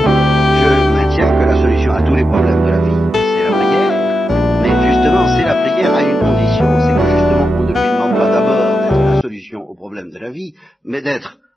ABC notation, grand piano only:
X:1
M:6/8
L:1/8
Q:3/8=52
K:Em
V:1 name="Grand piano"
[A,CDEFG]2 z [A,CDEFG]2 z | [G,B,DEF]2 z [G,B,DE=F^f]2 z | [F,A,B,EF]2 z [F,A,B,EA]2 z | [G,B,DEF]2 z [G,B,DEA]2 z |]